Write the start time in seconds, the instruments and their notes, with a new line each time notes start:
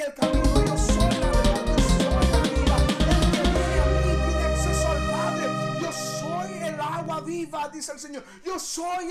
0.22 analog synth pad C3 D#3 G#3 A#3 D#4, grand piano D#4 D#5, supersaw synth C5, digital synth lead C5, kick, snare, closed hi-hat, tambourine, riser
0.33 analog synth bass G#1, synth pluck A#2, closed hi-hat, tambourine, high conga
0.44 analog synth bass G#1, open hi-hat, high conga
0.55 analog synth bass G#1, synth pluck C3, supersaw synth G#4, digital synth lead G#4, closed hi-hat, tambourine, high conga
0.67 synth pluck D#3, kick, closed hi-hat, tambourine
0.78 analog synth bass G#1, tambourine
0.89 analog synth bass G#1, synth pluck G#3, grand piano C4 C5, supersaw synth C5, digital synth lead C5, snare, open hi-hat
1.00 analog synth bass G#1, synth pluck A#2, closed hi-hat, tambourine
1.11 analog synth pad F3 G3 G#3 F4, kick, snare, closed hi-hat, tambourine
1.22 analog synth bass F1, synth pluck F3, supersaw synth D5, digital synth lead D5, closed hi-hat, tambourine
1.33 analog synth bass F1, grand piano A#3 A#4, open hi-hat
1.44 analog synth bass F1, synth pluck G3, snare, closed hi-hat, tambourine
1.55 synth pluck G#3, supersaw synth D#5, digital synth lead D#5, kick, closed hi-hat, tambourine
1.67 analog synth bass F1, closed hi-hat, tambourine
1.78 analog synth bass F1, synth pluck C3, supersaw synth C5, digital synth lead C5, snare, open hi-hat, high conga
1.89 analog synth bass G1, synth pluck F3, closed hi-hat, tambourine
2.00 analog synth pad D#3 D4 G4, grand piano C4 C5, digital synth lead D5, supersaw synth D5, kick, snare, closed hi-hat, tambourine
2.11 analog synth bass C2, synth pluck C3, closed hi-hat, tambourine
2.22 analog synth bass C2, snare, open hi-hat
2.33 analog synth bass C2, synth pluck D3, supersaw synth A#4, digital synth lead A#4, closed hi-hat, tambourine
2.44 synth pluck D#3, kick, snare, closed hi-hat, tambourine
2.56 analog synth bass C2, tambourine
2.67 analog synth bass C2, synth pluck G3, digital synth lead D5, supersaw synth D5, snare, open hi-hat
2.78 analog synth bass C2, synth pluck C3, closed hi-hat, tambourine
2.89 analog synth pad A#2 F3 D#4 F4, kick, snare, closed hi-hat, tambourine
3.00 analog synth bass A#1, synth pluck D#3, digital synth lead D#5, supersaw synth D#5, snare, closed hi-hat, tambourine
3.11 analog synth bass A#1, snare, open hi-hat
3.22 analog synth bass A#1, synth pluck F3, snare, closed hi-hat, tambourine
3.33 synth pluck A#3, digital synth lead F5, supersaw synth F5, kick, snare, closed hi-hat, tambourine
3.44 analog synth bass A#1, snare, closed hi-hat, tambourine
3.55 analog synth bass C2, synth pluck C3, analog synth pad C3 D#3 G3 G4, grand piano C5, digital synth lead D#5, supersaw synth D#5, kick, crash